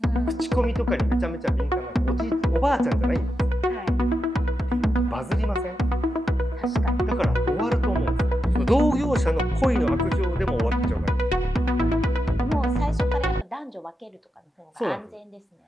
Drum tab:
BD |o-ooo-o-|o-o-ooo-|o-ooo-o-|o-o-ooo-|

BD |o-ooo-o-|o-o-ooo-|o-ooo-o-|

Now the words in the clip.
うん口コミとかにめちゃめちゃ敏感なんです。おじいおばあちゃんじゃないんですよ。はい。っていうとバズりません？確かに。だから終わると思うんですよ。その同業者の恋の悪評でも終わっちゃう感じがす。もう最初からやっぱ男女分けるとかの方が安全ですね。